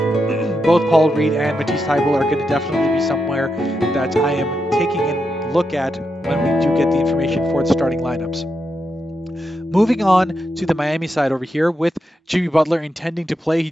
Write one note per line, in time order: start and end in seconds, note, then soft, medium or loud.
0.00 1.14 A2 medium
0.00 0.42 A4 medium
0.00 0.13 B4 loud
0.14 0.64 C#5 medium
0.64 2.01 A3 medium
0.64 1.45 B4 medium
0.92 1.67 A4 medium
1.15 1.45 A2 medium
1.45 1.67 G#2 medium
1.68 3.78 F#2 medium
1.68 1.97 F#4 loud
1.98 2.20 G#4 loud
2.21 2.50 G#4 medium
2.50 2.72 F#4 loud
2.72 4.75 F#3 medium
2.72 3.57 E4 medium
3.58 3.78 A3 soft
3.58 3.78 C#4 medium
3.58 3.82 F#4 medium
3.81 6.21 F#2 medium
3.81 4.13 F#4 loud
4.16 4.37 A4 loud
4.38 4.71 F#4 medium
4.72 4.97 G#4 loud
4.97 6.21 F#3 medium
4.97 6.26 A4 medium
6.24 10.72 E2 medium
6.29 10.77 E3 medium
6.35 10.83 G#3 medium
6.39 7.30 B3 medium
6.45 7.29 E4 medium
7.30 11.78 B4 medium
7.36 11.85 E5 medium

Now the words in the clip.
both Paul Reed and Matisse Thybulle are going to definitely be somewhere that I am taking a look at when we do get the information for the starting lineups. Moving on to the Miami side over here, with Jimmy Butler intending to play, he